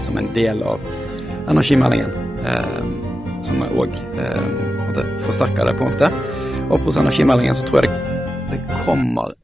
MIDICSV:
0, 0, Header, 1, 10, 480
1, 0, Start_track
1, 0, Key_signature, -4, "minor"
1, 0, Tempo, 439560
1, 917, Time_signature, 4, 2, 24, 8
1, 4748, Tempo, 433839
1, 9926, End_track
2, 0, Start_track
2, 0, Title_t, "Violin section"
2, 0, Program_c, 0, 48
2, 0, Note_on_c, 0, 79, 42
2, 426, Note_off_c, 0, 79, 0
2, 915, Note_on_c, 0, 72, 44
2, 1139, Note_off_c, 0, 72, 0
2, 1167, Note_on_c, 0, 77, 37
2, 1255, Note_off_c, 0, 77, 0
2, 1412, Note_on_c, 0, 80, 35
2, 1500, Note_off_c, 0, 80, 0
2, 1659, Note_on_c, 0, 77, 38
2, 1746, Note_off_c, 0, 77, 0
2, 1889, Note_on_c, 0, 72, 50
2, 2105, Note_off_c, 0, 72, 0
2, 2123, Note_on_c, 0, 77, 37
2, 2211, Note_off_c, 0, 77, 0
2, 2348, Note_on_c, 0, 80, 38
2, 2435, Note_off_c, 0, 80, 0
2, 2591, Note_on_c, 0, 77, 36
2, 2678, Note_off_c, 0, 77, 0
2, 2819, Note_on_c, 0, 74, 43
2, 3048, Note_off_c, 0, 74, 0
2, 3066, Note_on_c, 0, 77, 38
2, 3154, Note_off_c, 0, 77, 0
2, 3298, Note_on_c, 0, 82, 30
2, 3385, Note_off_c, 0, 82, 0
2, 3553, Note_on_c, 0, 77, 34
2, 3641, Note_off_c, 0, 77, 0
2, 3805, Note_on_c, 0, 74, 53
2, 4022, Note_off_c, 0, 74, 0
2, 4039, Note_on_c, 0, 77, 38
2, 4126, Note_off_c, 0, 77, 0
2, 4282, Note_on_c, 0, 82, 34
2, 4369, Note_off_c, 0, 82, 0
2, 4519, Note_on_c, 0, 77, 41
2, 4607, Note_off_c, 0, 77, 0
2, 4744, Note_on_c, 0, 73, 49
2, 4971, Note_off_c, 0, 73, 0
2, 4990, Note_on_c, 0, 79, 41
2, 5079, Note_off_c, 0, 79, 0
2, 5217, Note_on_c, 0, 82, 37
2, 5306, Note_off_c, 0, 82, 0
2, 5471, Note_on_c, 0, 79, 39
2, 5559, Note_off_c, 0, 79, 0
2, 5716, Note_on_c, 0, 73, 50
2, 5940, Note_off_c, 0, 73, 0
2, 5952, Note_on_c, 0, 79, 44
2, 6041, Note_off_c, 0, 79, 0
2, 6179, Note_on_c, 0, 82, 37
2, 6267, Note_off_c, 0, 82, 0
2, 6412, Note_on_c, 0, 79, 44
2, 6500, Note_off_c, 0, 79, 0
2, 6654, Note_on_c, 0, 76, 58
2, 6887, Note_off_c, 0, 76, 0
2, 6907, Note_on_c, 0, 79, 44
2, 6996, Note_off_c, 0, 79, 0
2, 7149, Note_on_c, 0, 84, 38
2, 7237, Note_off_c, 0, 84, 0
2, 7387, Note_on_c, 0, 79, 49
2, 7475, Note_off_c, 0, 79, 0
2, 7633, Note_on_c, 0, 76, 57
2, 7858, Note_off_c, 0, 76, 0
2, 7860, Note_on_c, 0, 79, 50
2, 7949, Note_off_c, 0, 79, 0
2, 8106, Note_on_c, 0, 84, 45
2, 8194, Note_off_c, 0, 84, 0
2, 8354, Note_on_c, 0, 79, 46
2, 8442, Note_off_c, 0, 79, 0
2, 8613, Note_on_c, 0, 77, 68
2, 8827, Note_off_c, 0, 77, 0
2, 8857, Note_on_c, 0, 80, 43
2, 8945, Note_off_c, 0, 80, 0
2, 9085, Note_on_c, 0, 84, 44
2, 9174, Note_off_c, 0, 84, 0
2, 9316, Note_on_c, 0, 80, 50
2, 9404, Note_off_c, 0, 80, 0
2, 9572, Note_on_c, 0, 77, 61
2, 9785, Note_off_c, 0, 77, 0
2, 9799, Note_on_c, 0, 80, 43
2, 9888, Note_off_c, 0, 80, 0
2, 9926, End_track
3, 0, Start_track
3, 0, Title_t, "Violin section"
3, 0, Program_c, 1, 48
3, 0, Note_on_c, 1, 70, 36
3, 0, Note_on_c, 1, 72, 35
3, 173, Note_off_c, 1, 72, 0
3, 174, Note_off_c, 1, 70, 0
3, 186, Note_on_c, 1, 72, 30
3, 187, Note_on_c, 1, 70, 27
3, 415, Note_off_c, 1, 72, 0
3, 417, Note_off_c, 1, 70, 0
3, 428, Note_on_c, 1, 72, 30
3, 430, Note_on_c, 1, 70, 31
3, 662, Note_off_c, 1, 72, 0
3, 669, Note_off_c, 1, 70, 0
3, 675, Note_on_c, 1, 72, 32
3, 680, Note_on_c, 1, 70, 32
3, 912, Note_off_c, 1, 72, 0
3, 915, Note_off_c, 1, 70, 0
3, 916, Note_on_c, 1, 68, 48
3, 1140, Note_off_c, 1, 68, 0
3, 1153, Note_on_c, 1, 72, 29
3, 1241, Note_off_c, 1, 72, 0
3, 1397, Note_on_c, 1, 77, 33
3, 1484, Note_off_c, 1, 77, 0
3, 1631, Note_on_c, 1, 72, 36
3, 1718, Note_off_c, 1, 72, 0
3, 1878, Note_on_c, 1, 68, 48
3, 2099, Note_off_c, 1, 68, 0
3, 2122, Note_on_c, 1, 72, 32
3, 2210, Note_off_c, 1, 72, 0
3, 2337, Note_on_c, 1, 77, 38
3, 2425, Note_off_c, 1, 77, 0
3, 2595, Note_on_c, 1, 72, 38
3, 2682, Note_off_c, 1, 72, 0
3, 2824, Note_on_c, 1, 65, 44
3, 3051, Note_off_c, 1, 65, 0
3, 3081, Note_on_c, 1, 70, 31
3, 3168, Note_off_c, 1, 70, 0
3, 3317, Note_on_c, 1, 74, 34
3, 3404, Note_off_c, 1, 74, 0
3, 3549, Note_on_c, 1, 70, 38
3, 3636, Note_off_c, 1, 70, 0
3, 3774, Note_on_c, 1, 65, 49
3, 4005, Note_off_c, 1, 65, 0
3, 4035, Note_on_c, 1, 70, 34
3, 4122, Note_off_c, 1, 70, 0
3, 4277, Note_on_c, 1, 74, 36
3, 4364, Note_off_c, 1, 74, 0
3, 4522, Note_on_c, 1, 70, 41
3, 4609, Note_off_c, 1, 70, 0
3, 4757, Note_on_c, 1, 70, 45
3, 4978, Note_off_c, 1, 70, 0
3, 5008, Note_on_c, 1, 73, 34
3, 5097, Note_off_c, 1, 73, 0
3, 5247, Note_on_c, 1, 79, 35
3, 5335, Note_off_c, 1, 79, 0
3, 5504, Note_on_c, 1, 73, 38
3, 5592, Note_off_c, 1, 73, 0
3, 5727, Note_on_c, 1, 70, 59
3, 5946, Note_off_c, 1, 70, 0
3, 5964, Note_on_c, 1, 73, 38
3, 6052, Note_off_c, 1, 73, 0
3, 6213, Note_on_c, 1, 79, 38
3, 6301, Note_off_c, 1, 79, 0
3, 6449, Note_on_c, 1, 73, 51
3, 6538, Note_off_c, 1, 73, 0
3, 6693, Note_on_c, 1, 72, 50
3, 6908, Note_off_c, 1, 72, 0
3, 6940, Note_on_c, 1, 76, 39
3, 7029, Note_off_c, 1, 76, 0
3, 7163, Note_on_c, 1, 79, 42
3, 7252, Note_off_c, 1, 79, 0
3, 7416, Note_on_c, 1, 76, 47
3, 7504, Note_off_c, 1, 76, 0
3, 7645, Note_on_c, 1, 72, 61
3, 7864, Note_off_c, 1, 72, 0
3, 7873, Note_on_c, 1, 76, 41
3, 7961, Note_off_c, 1, 76, 0
3, 8110, Note_on_c, 1, 79, 50
3, 8199, Note_off_c, 1, 79, 0
3, 8340, Note_on_c, 1, 76, 49
3, 8429, Note_off_c, 1, 76, 0
3, 8590, Note_on_c, 1, 72, 57
3, 8815, Note_off_c, 1, 72, 0
3, 8824, Note_on_c, 1, 77, 41
3, 8913, Note_off_c, 1, 77, 0
3, 9077, Note_on_c, 1, 80, 46
3, 9166, Note_off_c, 1, 80, 0
3, 9315, Note_on_c, 1, 77, 44
3, 9403, Note_off_c, 1, 77, 0
3, 9541, Note_on_c, 1, 72, 57
3, 9769, Note_off_c, 1, 72, 0
3, 9779, Note_on_c, 1, 77, 45
3, 9868, Note_off_c, 1, 77, 0
3, 9926, End_track
4, 0, Start_track
4, 0, Title_t, "Clarinet"
4, 0, Program_c, 2, 71
4, 917, Note_on_c, 2, 68, 61
4, 1831, Note_off_c, 2, 68, 0
4, 1878, Note_on_c, 2, 70, 58
4, 2362, Note_on_c, 2, 68, 55
4, 2379, Note_off_c, 2, 70, 0
4, 2839, Note_on_c, 2, 67, 64
4, 2855, Note_off_c, 2, 68, 0
4, 3067, Note_off_c, 2, 67, 0
4, 3074, Note_on_c, 2, 65, 53
4, 3319, Note_on_c, 2, 62, 56
4, 3335, Note_off_c, 2, 65, 0
4, 3779, Note_off_c, 2, 62, 0
4, 3786, Note_on_c, 2, 65, 56
4, 4252, Note_on_c, 2, 70, 58
4, 4268, Note_off_c, 2, 65, 0
4, 4739, Note_off_c, 2, 70, 0
4, 4745, Note_on_c, 2, 70, 70
4, 5715, Note_on_c, 2, 72, 63
4, 5731, Note_off_c, 2, 70, 0
4, 6197, Note_off_c, 2, 72, 0
4, 6207, Note_on_c, 2, 70, 67
4, 6692, Note_on_c, 2, 68, 74
4, 6709, Note_off_c, 2, 70, 0
4, 6924, Note_on_c, 2, 67, 67
4, 6941, Note_off_c, 2, 68, 0
4, 7151, Note_on_c, 2, 64, 66
4, 7168, Note_off_c, 2, 67, 0
4, 7633, Note_off_c, 2, 64, 0
4, 7647, Note_on_c, 2, 67, 78
4, 8113, Note_off_c, 2, 67, 0
4, 8126, Note_on_c, 2, 72, 72
4, 8357, Note_off_c, 2, 72, 0
4, 8372, Note_on_c, 2, 72, 74
4, 8423, Note_off_c, 2, 72, 0
4, 8500, Note_on_c, 2, 73, 69
4, 8549, Note_off_c, 2, 73, 0
4, 8605, Note_on_c, 2, 72, 83
4, 9236, Note_off_c, 2, 72, 0
4, 9542, Note_on_c, 2, 77, 84
4, 9926, Note_off_c, 2, 77, 0
4, 9926, End_track
5, 0, Start_track
5, 0, Title_t, "Harp"
5, 0, Program_c, 3, 46
5, 0, Note_on_c, 3, 48, 37
5, 0, Note_on_c, 3, 72, 31
5, 202, Note_on_c, 3, 55, 26
5, 435, Note_on_c, 3, 70, 28
5, 669, Note_off_c, 3, 72, 0
5, 682, Note_on_c, 3, 72, 27
5, 719, Note_on_c, 3, 41, 39
5, 771, Note_on_c, 3, 65, 31
5, 822, Note_on_c, 3, 68, 31
5, 856, Note_off_c, 3, 72, 0
5, 869, Note_on_c, 3, 72, 31
5, 936, Note_off_c, 3, 48, 0
5, 938, Note_off_c, 3, 70, 0
5, 942, Note_off_c, 3, 55, 0
5, 2626, Note_off_c, 3, 41, 0
5, 2639, Note_on_c, 3, 41, 42
5, 2678, Note_off_c, 3, 65, 0
5, 2691, Note_on_c, 3, 65, 31
5, 2745, Note_on_c, 3, 70, 33
5, 2803, Note_off_c, 3, 68, 0
5, 2827, Note_off_c, 3, 72, 0
5, 4552, Note_on_c, 3, 43, 43
5, 4598, Note_on_c, 3, 61, 34
5, 4644, Note_on_c, 3, 67, 35
5, 4672, Note_off_c, 3, 41, 0
5, 4688, Note_off_c, 3, 70, 0
5, 4697, Note_off_c, 3, 65, 0
5, 4701, Note_on_c, 3, 70, 35
5, 6482, Note_on_c, 3, 48, 48
5, 6534, Note_on_c, 3, 60, 39
5, 6568, Note_off_c, 3, 67, 0
5, 6582, Note_on_c, 3, 67, 39
5, 6596, Note_off_c, 3, 43, 0
5, 6619, Note_off_c, 3, 61, 0
5, 6633, Note_on_c, 3, 72, 41
5, 6671, Note_off_c, 3, 70, 0
5, 8405, Note_on_c, 3, 53, 49
5, 8444, Note_off_c, 3, 60, 0
5, 8457, Note_on_c, 3, 60, 44
5, 8506, Note_on_c, 3, 65, 44
5, 8519, Note_off_c, 3, 48, 0
5, 8558, Note_on_c, 3, 68, 42
5, 8569, Note_off_c, 3, 67, 0
5, 9926, Note_off_c, 3, 53, 0
5, 9926, Note_off_c, 3, 60, 0
5, 9926, Note_off_c, 3, 65, 0
5, 9926, Note_off_c, 3, 68, 0
5, 9926, Note_off_c, 3, 72, 0
5, 9926, End_track
6, 0, Start_track
6, 0, Title_t, "French horn section"
6, 0, Program_c, 4, 60
6, 0, Note_on_c, 4, 64, 38
6, 662, Note_off_c, 4, 64, 0
6, 923, Note_on_c, 4, 60, 44
6, 924, Note_on_c, 4, 65, 42
6, 2790, Note_off_c, 4, 60, 0
6, 2819, Note_on_c, 4, 58, 48
6, 4708, Note_off_c, 4, 65, 0
6, 4755, Note_on_c, 4, 67, 48
6, 6626, Note_off_c, 4, 58, 0
6, 6669, Note_on_c, 4, 60, 55
6, 8556, Note_off_c, 4, 67, 0
6, 8586, Note_on_c, 4, 56, 56
6, 8593, Note_off_c, 4, 60, 0
6, 8594, Note_on_c, 4, 68, 57
6, 8756, Note_off_c, 4, 56, 0
6, 8761, Note_off_c, 4, 68, 0
6, 9547, Note_on_c, 4, 56, 56
6, 9553, Note_on_c, 4, 68, 57
6, 9716, Note_off_c, 4, 56, 0
6, 9719, Note_off_c, 4, 68, 0
6, 9926, End_track
7, 0, Start_track
7, 0, Title_t, "Viola section"
7, 0, Program_c, 5, 48
7, 0, Note_on_c, 5, 60, 32
7, 0, Note_on_c, 5, 64, 32
7, 169, Note_off_c, 5, 60, 0
7, 171, Note_off_c, 5, 64, 0
7, 182, Note_on_c, 5, 60, 31
7, 184, Note_on_c, 5, 64, 32
7, 417, Note_off_c, 5, 64, 0
7, 421, Note_off_c, 5, 60, 0
7, 430, Note_on_c, 5, 64, 30
7, 435, Note_on_c, 5, 60, 30
7, 657, Note_off_c, 5, 60, 0
7, 660, Note_off_c, 5, 64, 0
7, 670, Note_on_c, 5, 60, 30
7, 673, Note_on_c, 5, 64, 32
7, 910, Note_off_c, 5, 60, 0
7, 911, Note_off_c, 5, 64, 0
7, 934, Note_on_c, 5, 60, 51
7, 1149, Note_off_c, 5, 60, 0
7, 1174, Note_on_c, 5, 60, 35
7, 1261, Note_off_c, 5, 60, 0
7, 1406, Note_on_c, 5, 60, 33
7, 1493, Note_off_c, 5, 60, 0
7, 1641, Note_on_c, 5, 60, 32
7, 1728, Note_off_c, 5, 60, 0
7, 1877, Note_on_c, 5, 60, 51
7, 2094, Note_off_c, 5, 60, 0
7, 2107, Note_on_c, 5, 60, 33
7, 2194, Note_off_c, 5, 60, 0
7, 2348, Note_on_c, 5, 60, 38
7, 2435, Note_off_c, 5, 60, 0
7, 2579, Note_on_c, 5, 60, 37
7, 2667, Note_off_c, 5, 60, 0
7, 2827, Note_on_c, 5, 62, 43
7, 3052, Note_off_c, 5, 62, 0
7, 3071, Note_on_c, 5, 62, 30
7, 3158, Note_off_c, 5, 62, 0
7, 3319, Note_on_c, 5, 62, 34
7, 3407, Note_off_c, 5, 62, 0
7, 3565, Note_on_c, 5, 62, 37
7, 3653, Note_off_c, 5, 62, 0
7, 3792, Note_on_c, 5, 62, 46
7, 4014, Note_off_c, 5, 62, 0
7, 4033, Note_on_c, 5, 62, 38
7, 4120, Note_off_c, 5, 62, 0
7, 4259, Note_on_c, 5, 62, 39
7, 4347, Note_off_c, 5, 62, 0
7, 4511, Note_on_c, 5, 62, 39
7, 4598, Note_off_c, 5, 62, 0
7, 4748, Note_on_c, 5, 61, 55
7, 4973, Note_off_c, 5, 61, 0
7, 4987, Note_on_c, 5, 61, 37
7, 5075, Note_off_c, 5, 61, 0
7, 5227, Note_on_c, 5, 61, 42
7, 5315, Note_off_c, 5, 61, 0
7, 5473, Note_on_c, 5, 61, 34
7, 5561, Note_off_c, 5, 61, 0
7, 5720, Note_on_c, 5, 61, 57
7, 5939, Note_off_c, 5, 61, 0
7, 5952, Note_on_c, 5, 61, 46
7, 6040, Note_off_c, 5, 61, 0
7, 6194, Note_on_c, 5, 61, 42
7, 6282, Note_off_c, 5, 61, 0
7, 6437, Note_on_c, 5, 61, 44
7, 6525, Note_off_c, 5, 61, 0
7, 6680, Note_on_c, 5, 60, 60
7, 6900, Note_off_c, 5, 60, 0
7, 6933, Note_on_c, 5, 60, 34
7, 7021, Note_off_c, 5, 60, 0
7, 7176, Note_on_c, 5, 60, 42
7, 7264, Note_off_c, 5, 60, 0
7, 7403, Note_on_c, 5, 60, 41
7, 7491, Note_off_c, 5, 60, 0
7, 7643, Note_on_c, 5, 60, 60
7, 7863, Note_off_c, 5, 60, 0
7, 7882, Note_on_c, 5, 60, 42
7, 7970, Note_off_c, 5, 60, 0
7, 8131, Note_on_c, 5, 60, 46
7, 8219, Note_off_c, 5, 60, 0
7, 8363, Note_on_c, 5, 60, 53
7, 8452, Note_off_c, 5, 60, 0
7, 8588, Note_on_c, 5, 60, 62
7, 8814, Note_off_c, 5, 60, 0
7, 8832, Note_on_c, 5, 60, 42
7, 8920, Note_off_c, 5, 60, 0
7, 9073, Note_on_c, 5, 60, 46
7, 9161, Note_off_c, 5, 60, 0
7, 9324, Note_on_c, 5, 60, 50
7, 9412, Note_off_c, 5, 60, 0
7, 9565, Note_on_c, 5, 60, 60
7, 9781, Note_off_c, 5, 60, 0
7, 9814, Note_on_c, 5, 60, 47
7, 9902, Note_off_c, 5, 60, 0
7, 9926, End_track
8, 0, Start_track
8, 0, Title_t, "Trombone section"
8, 0, Program_c, 6, 61
8, 914, Note_on_c, 6, 56, 40
8, 920, Note_on_c, 6, 53, 41
8, 2786, Note_off_c, 6, 56, 0
8, 2825, Note_on_c, 6, 58, 42
8, 4706, Note_off_c, 6, 53, 0
8, 4707, Note_off_c, 6, 58, 0
8, 4772, Note_on_c, 6, 55, 47
8, 4783, Note_on_c, 6, 49, 45
8, 6663, Note_on_c, 6, 48, 50
8, 6694, Note_off_c, 6, 49, 0
8, 8375, Note_off_c, 6, 48, 0
8, 8564, Note_on_c, 6, 53, 54
8, 8574, Note_on_c, 6, 48, 49
8, 8608, Note_off_c, 6, 55, 0
8, 8741, Note_off_c, 6, 53, 0
8, 8748, Note_off_c, 6, 48, 0
8, 9529, Note_on_c, 6, 48, 54
8, 9537, Note_on_c, 6, 53, 56
8, 9704, Note_off_c, 6, 48, 0
8, 9709, Note_off_c, 6, 53, 0
8, 9926, End_track
9, 0, Start_track
9, 0, Title_t, "Cello section"
9, 0, Program_c, 7, 48
9, 182, Note_on_c, 7, 48, 36
9, 270, Note_off_c, 7, 48, 0
9, 446, Note_on_c, 7, 48, 38
9, 533, Note_off_c, 7, 48, 0
9, 692, Note_on_c, 7, 48, 34
9, 779, Note_off_c, 7, 48, 0
9, 930, Note_on_c, 7, 41, 48
9, 1017, Note_off_c, 7, 41, 0
9, 1161, Note_on_c, 7, 41, 30
9, 1248, Note_off_c, 7, 41, 0
9, 1399, Note_on_c, 7, 41, 32
9, 1486, Note_off_c, 7, 41, 0
9, 1643, Note_on_c, 7, 41, 34
9, 1730, Note_off_c, 7, 41, 0
9, 1873, Note_on_c, 7, 41, 47
9, 1960, Note_off_c, 7, 41, 0
9, 2115, Note_on_c, 7, 41, 34
9, 2202, Note_off_c, 7, 41, 0
9, 2349, Note_on_c, 7, 41, 36
9, 2436, Note_off_c, 7, 41, 0
9, 2594, Note_on_c, 7, 41, 37
9, 2681, Note_off_c, 7, 41, 0
9, 2817, Note_on_c, 7, 41, 53
9, 2904, Note_off_c, 7, 41, 0
9, 3066, Note_on_c, 7, 41, 34
9, 3153, Note_off_c, 7, 41, 0
9, 3314, Note_on_c, 7, 41, 34
9, 3401, Note_off_c, 7, 41, 0
9, 3546, Note_on_c, 7, 41, 36
9, 3634, Note_off_c, 7, 41, 0
9, 3780, Note_on_c, 7, 41, 52
9, 3867, Note_off_c, 7, 41, 0
9, 4040, Note_on_c, 7, 41, 37
9, 4127, Note_off_c, 7, 41, 0
9, 4265, Note_on_c, 7, 41, 39
9, 4352, Note_off_c, 7, 41, 0
9, 4511, Note_on_c, 7, 41, 39
9, 4598, Note_off_c, 7, 41, 0
9, 4746, Note_on_c, 7, 43, 55
9, 4835, Note_off_c, 7, 43, 0
9, 4999, Note_on_c, 7, 43, 34
9, 5088, Note_off_c, 7, 43, 0
9, 5232, Note_on_c, 7, 43, 35
9, 5321, Note_off_c, 7, 43, 0
9, 5479, Note_on_c, 7, 43, 42
9, 5567, Note_off_c, 7, 43, 0
9, 5721, Note_on_c, 7, 43, 57
9, 5809, Note_off_c, 7, 43, 0
9, 5966, Note_on_c, 7, 43, 37
9, 6055, Note_off_c, 7, 43, 0
9, 6218, Note_on_c, 7, 43, 41
9, 6307, Note_off_c, 7, 43, 0
9, 6449, Note_on_c, 7, 43, 43
9, 6537, Note_off_c, 7, 43, 0
9, 6683, Note_on_c, 7, 48, 61
9, 6772, Note_off_c, 7, 48, 0
9, 6931, Note_on_c, 7, 48, 40
9, 7019, Note_off_c, 7, 48, 0
9, 7165, Note_on_c, 7, 48, 44
9, 7253, Note_off_c, 7, 48, 0
9, 7403, Note_on_c, 7, 48, 41
9, 7491, Note_off_c, 7, 48, 0
9, 7638, Note_on_c, 7, 48, 61
9, 7726, Note_off_c, 7, 48, 0
9, 7875, Note_on_c, 7, 48, 45
9, 7964, Note_off_c, 7, 48, 0
9, 8111, Note_on_c, 7, 48, 50
9, 8200, Note_off_c, 7, 48, 0
9, 8366, Note_on_c, 7, 48, 50
9, 8455, Note_off_c, 7, 48, 0
9, 8611, Note_on_c, 7, 41, 63
9, 8700, Note_off_c, 7, 41, 0
9, 8856, Note_on_c, 7, 41, 44
9, 8944, Note_off_c, 7, 41, 0
9, 9081, Note_on_c, 7, 41, 46
9, 9170, Note_off_c, 7, 41, 0
9, 9329, Note_on_c, 7, 41, 47
9, 9417, Note_off_c, 7, 41, 0
9, 9553, Note_on_c, 7, 41, 69
9, 9642, Note_off_c, 7, 41, 0
9, 9808, Note_on_c, 7, 41, 47
9, 9896, Note_off_c, 7, 41, 0
9, 9926, End_track
10, 0, Start_track
10, 0, Title_t, "Double bass section"
10, 0, Program_c, 8, 48
10, 0, Note_on_c, 8, 36, 37
10, 172, Note_off_c, 8, 36, 0
10, 909, Note_on_c, 8, 29, 44
10, 997, Note_off_c, 8, 29, 0
10, 1157, Note_on_c, 8, 29, 35
10, 1245, Note_off_c, 8, 29, 0
10, 1398, Note_on_c, 8, 29, 35
10, 1486, Note_off_c, 8, 29, 0
10, 1638, Note_on_c, 8, 29, 33
10, 1725, Note_off_c, 8, 29, 0
10, 1872, Note_on_c, 8, 29, 49
10, 1959, Note_off_c, 8, 29, 0
10, 2113, Note_on_c, 8, 29, 35
10, 2201, Note_off_c, 8, 29, 0
10, 2355, Note_on_c, 8, 29, 34
10, 2443, Note_off_c, 8, 29, 0
10, 2588, Note_on_c, 8, 29, 35
10, 2676, Note_off_c, 8, 29, 0
10, 2831, Note_on_c, 8, 29, 47
10, 2918, Note_off_c, 8, 29, 0
10, 3072, Note_on_c, 8, 29, 38
10, 3160, Note_off_c, 8, 29, 0
10, 3311, Note_on_c, 8, 29, 38
10, 3398, Note_off_c, 8, 29, 0
10, 3543, Note_on_c, 8, 29, 34
10, 3630, Note_off_c, 8, 29, 0
10, 3795, Note_on_c, 8, 29, 52
10, 3883, Note_off_c, 8, 29, 0
10, 4024, Note_on_c, 8, 29, 35
10, 4112, Note_off_c, 8, 29, 0
10, 4272, Note_on_c, 8, 29, 38
10, 4360, Note_off_c, 8, 29, 0
10, 4511, Note_on_c, 8, 29, 38
10, 4598, Note_off_c, 8, 29, 0
10, 4747, Note_on_c, 8, 31, 50
10, 4836, Note_off_c, 8, 31, 0
10, 4992, Note_on_c, 8, 31, 39
10, 5080, Note_off_c, 8, 31, 0
10, 5239, Note_on_c, 8, 31, 39
10, 5327, Note_off_c, 8, 31, 0
10, 5474, Note_on_c, 8, 31, 39
10, 5563, Note_off_c, 8, 31, 0
10, 5708, Note_on_c, 8, 31, 52
10, 5797, Note_off_c, 8, 31, 0
10, 5966, Note_on_c, 8, 31, 40
10, 6055, Note_off_c, 8, 31, 0
10, 6200, Note_on_c, 8, 31, 44
10, 6289, Note_off_c, 8, 31, 0
10, 6444, Note_on_c, 8, 31, 37
10, 6532, Note_off_c, 8, 31, 0
10, 6683, Note_on_c, 8, 36, 54
10, 6772, Note_off_c, 8, 36, 0
10, 6924, Note_on_c, 8, 36, 44
10, 7012, Note_off_c, 8, 36, 0
10, 7164, Note_on_c, 8, 36, 43
10, 7252, Note_off_c, 8, 36, 0
10, 7404, Note_on_c, 8, 36, 45
10, 7493, Note_off_c, 8, 36, 0
10, 7644, Note_on_c, 8, 36, 63
10, 7732, Note_off_c, 8, 36, 0
10, 7883, Note_on_c, 8, 36, 46
10, 7972, Note_off_c, 8, 36, 0
10, 8124, Note_on_c, 8, 36, 45
10, 8213, Note_off_c, 8, 36, 0
10, 8364, Note_on_c, 8, 36, 44
10, 8452, Note_off_c, 8, 36, 0
10, 8603, Note_on_c, 8, 29, 61
10, 8691, Note_off_c, 8, 29, 0
10, 8848, Note_on_c, 8, 29, 49
10, 8936, Note_off_c, 8, 29, 0
10, 9087, Note_on_c, 8, 29, 45
10, 9175, Note_off_c, 8, 29, 0
10, 9322, Note_on_c, 8, 29, 48
10, 9411, Note_off_c, 8, 29, 0
10, 9560, Note_on_c, 8, 29, 69
10, 9648, Note_off_c, 8, 29, 0
10, 9797, Note_on_c, 8, 29, 43
10, 9885, Note_off_c, 8, 29, 0
10, 9926, End_track
0, 0, End_of_file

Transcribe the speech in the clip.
som en del av energimeldingen som òg eh, forsterker det punktet. Og på energimeldingen så tror jeg det, det, kommer